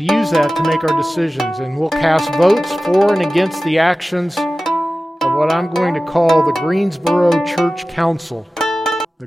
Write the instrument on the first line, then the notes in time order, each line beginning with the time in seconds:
pipa
Already playing: F#3
0.09 D4
0.35 E4
0.43 E4
0.49 E4
0.56 E4
0.65 E4
0.72 E4
0.88 E4
1.18 D4
1.40 F#4
1.92 D4
2.19 D4
2.27 D4
2.33 D4
2.42 D4
2.50 D4
2.57 D4
2.64 D4
2.70 D4
2.78 D4
2.85 D4
2.94 D4
3.01 D4
3.09 D4
3.16 D4
3.23 D4
3.30 D4
3.38 D4
3.46 D4
3.54 D4
3.62 D4
4.37 D4
4.59 F#4
4.66 E4
5.21 E4
5.50 F#4
5.76 D4
6.29 E4
6.56 F#4
7.07 D4
7.32 D4
7.58 F#4
8.57 A2
8.61 A4
8.86 A4
8.92 A4
9.00 A4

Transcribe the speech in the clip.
use that to make our decisions. And we'll cast votes for and against the actions of what I'm going to call the Greensboro Church Council. The